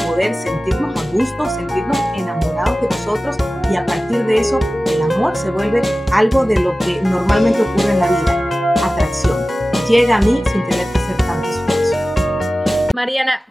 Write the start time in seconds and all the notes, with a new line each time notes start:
Already playing: A#2 G#4 F5
0.00 A#1 F3 A#3 C#4 F4
0.21 A#2 F3 A#3 C#4 F#4 A#4 D#5, closed hi-hat
0.46 A#1 A#2 F3 A#3 C#4 A#4 C#5, closed hi-hat
0.70 A#1 F3 A#3 C#4 F#4 A#4 C5, kick, closed hi-hat
0.94 A#1 A#2 F3 A#3 C#4, snare, closed hi-hat
1.19 G#1 F3 A#3 C#4 G#4 C5, closed hi-hat
1.43 A#1 A#2 F3 A#3 C#4 F4 F5, closed hi-hat
1.68 A#1 F3 A#3 C#4 F#4 A#4 G#5, closed hi-hat
1.92 A#1 A#2 F3 A#3 C#4 A#4 C#5, snare, closed hi-hat
2.17 A#2 F3 A#3 C#4 F5, closed hi-hat
2.41 A#1 A#2 F3 A#3 C#4 D#5, kick, closed hi-hat
2.66 A#1 F3 C#4 G#4 C5 C#5, kick, closed hi-hat
2.90 A#1 A#2 F3 A#3 C#4 F4 A#4, snare, closed hi-hat
3.14 C2 F3 A#3 C#4 F#4 A#4, closed hi-hat
3.39 C#2 C#3 F3 G#3 C#4 F4 C#5, kick, closed hi-hat
3.56 F#5
3.63 C#2 F3 G#3 C#4 F#4 A#4 F5, kick, closed hi-hat
3.87 C#2 C#3 F3 G#3 C#4 F4 G#4, snare, closed hi-hat
4.12 C#3 F3 G#3 C#4 F#4 A#4 C#5, closed hi-hat
4.25 C5
4.36 C#2 C#3 F3 G#3 C#4 G#4 C#5, closed hi-hat
4.60 C#2 F3 G#3 C#4 F#4 A#4, kick, closed hi-hat
4.73 A#4
4.84 C#2 C#3 F3 G#3 C#4, snare, closed hi-hat
5.08 C2 F3 G#3 C#4 G#4 C5, closed hi-hat
5.33 C#2 C#3 F3 G#3 C#4 F4 C#5, closed hi-hat
5.58 C#2 F3 G#3 C#4 F4 G#4, closed hi-hat
5.82 C#2 C#3 F3 G#3 C#4 G#4 C#5, snare, closed hi-hat
6.07 C#3 F3 G#3 C#4, kick, closed hi-hat
6.31 C#2 C#3 F3 G#3 C#4, kick, closed hi-hat
6.55 C#2 F3 G#3 C#4 G#4 C5, kick, closed hi-hat
6.80 C#2 C#3 F3 G#3 C#4 F4 A#4, snare, closed hi-hat
7.04 C2 F3 G#3 C#4 F4 G#4, open hi-hat
7.28 C#2 C#3 F3 G#3 C#4 F4 C#5, kick, crash
7.52 F3 G#3 C#4 F#4 A#4, hi-hat pedal, open hi-hat
7.66 C#2
7.77 C#2 C#3 F3 G#3 C#4 F4 G#4, snare, hi-hat pedal, open hi-hat
8.01 C#2 F3 G#3 C#4 F#4 A#4 F5, hi-hat pedal, open hi-hat
8.26 C#2 C#3 F3 G#3 C#4 G#4 C#5, kick, snare, hi-hat pedal, open hi-hat
8.51 C#3 F3 G#3 C#4 G#4 C5, hi-hat pedal, open hi-hat
8.74 C#2 C#3 F3 G#3 C#4, snare, hi-hat pedal, open hi-hat
8.99 C#2 F3 G#3 C#4 A#4 C#5 D#5, kick, hi-hat pedal, open hi-hat
9.23 B1 B2 F#3 B3 C#4 F#4 C#5, kick, hi-hat pedal, open hi-hat
9.47 F#3 B3 C#4 G#4 B4, hi-hat pedal, open hi-hat
9.61 B1
9.71 B1 B2 F#3 B3 C#4 A#4 B4 D#5, snare, hi-hat pedal, open hi-hat
9.96 B1 F#3 B3 C#4 B4, hi-hat pedal, open hi-hat
10.21 B1 B2 F#3 B3 C#4 B4, kick, snare, hi-hat pedal, open hi-hat
10.45 B2 F#3 B3 C#4 G#4 A#4 C#5, kick, hi-hat pedal, open hi-hat
10.69 B1 B2 F#3 B3 C#4 F#4 B4, snare, hi-hat pedal, open hi-hat
10.94 B1 F#3 B3 C#4 G#4 B4, kick, hi-hat pedal, open hi-hat
11.18 F#1 F#2 C#3 F#3 A#3 C#4 F#4 A#4, kick, hi-hat pedal, open hi-hat
11.43 F#3 A#3 F#4 A#4, hi-hat pedal, open hi-hat
11.55 F#1
11.67 F#1 C#3 F#3 A#3 C#4 G#4, snare, hi-hat pedal, open hi-hat
11.92 F#1 F#3 A#3 F#4 A#4 D#5, hi-hat pedal, open hi-hat
12.16 F#1 F#2 C#3 F#3 A#3 C#4 A#4 C#5, kick, snare, hi-hat pedal, open hi-hat
12.40 F#2 F#3 A#3 C#4 F#4 A#4, hi-hat pedal, open hi-hat
12.64 F#1 C#3 F#3 A#3 C#4, snare, hi-hat pedal, open hi-hat